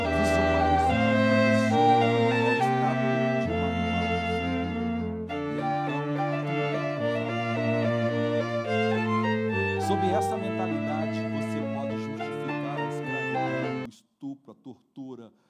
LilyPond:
<<
  \new Staff \with { instrumentName = "Violin" } { \time 6/8 \key f \major \tempo 4. = 70 e''4 g''8 f''8 e''4 | g''8 f''8 a''8 g''8 e''4 | f''2~ f''8 r8 | \key d \minor f''8 g''8 a''8 g''16 e''16 f''8 e''8 |
d''16 e''16 f''8 e''8 d''4. | f''8 a''16 c'''16 bes''8 a''8 g''4 | e''2~ e''8 r8 | f''8 a''8 bes''8 a''8 g''16 e''16 f''8 | }
  \new Staff \with { instrumentName = "Violin" } { \time 6/8 \key f \major g'4. c''4. | bes'4. g'4. | a'2~ a'16 r8. | \key d \minor a'8 d''8 a'8 d''8 a'8 d''8 |
bes'8 d''8 bes'8 d''8 bes'8 d''8 | c''8 a'8 c''8 bes'8 g'8 bes'8 | a'8 e'8 a'8 a'8 cis''8 a'8 | a'8 f'8 a'8 a'8 c''8 a'8 | }
  \new Staff \with { instrumentName = "Viola" } { \time 6/8 \key f \major d'4. c'4. | d'8. c'8. bes4. | a4. c'8 bes8 a8 | \key d \minor d'8 f'8 d'8 f'8 d'8 f'8 |
d'8 f'8 d'8 f'8 d'8 f'8 | a'8 f'8 a'8 g'8 e'8 g'8 | e'8 d'8 e'8 e'8 cis'8 e'8 | f'8 d'8 f'8 c'8 e'8 c'8 | }
  \new Staff \with { instrumentName = "Cello" } { \clef bass \time 6/8 \key f \major e,4. a,4. | bes,4. c4. | f,2~ f,8 r8 | \key d \minor d2. |
bes,2. | a,4. g,4. | a,2~ a,8 r8 | d4. c4. | }
>>